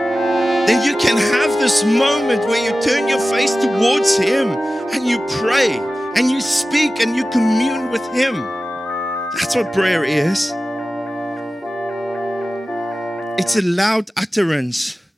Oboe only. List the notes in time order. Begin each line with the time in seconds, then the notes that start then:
Already playing: A4
0.16 C5
0.41 A4
0.69 C5
0.92 F5
1.18 D5
1.44 F5
1.68 D5
1.94 F5
2.20 D5
2.46 F5
2.72 D5
2.97 G5
3.21 D#5
3.49 G5
3.74 D#5
4.00 G5
4.26 D#5
4.52 G5
4.80 D#5
5.06 F5
5.34 D5
5.60 F5
5.88 D5
6.16 F5
6.44 D5
6.73 F5
6.98 D5
7.28 A4
7.54 C5
7.79 A4
8.08 C5
8.35 A4
8.62 C5
8.90 A4
9.15 C5
9.41 D5
9.67 A#4
9.96 D5
10.25 A#4
10.51 D5
10.79 A#4
11.07 D5
11.37 A#4
11.65 D5
11.90 A#4
12.15 D5
12.42 A#4
12.67 D5
12.92 A#4
13.19 D5
13.46 A#4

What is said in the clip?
then you can have this moment where you turn your face towards Him and you pray and you speak and you commune with Him. That's what prayer is. It's a loud utterance,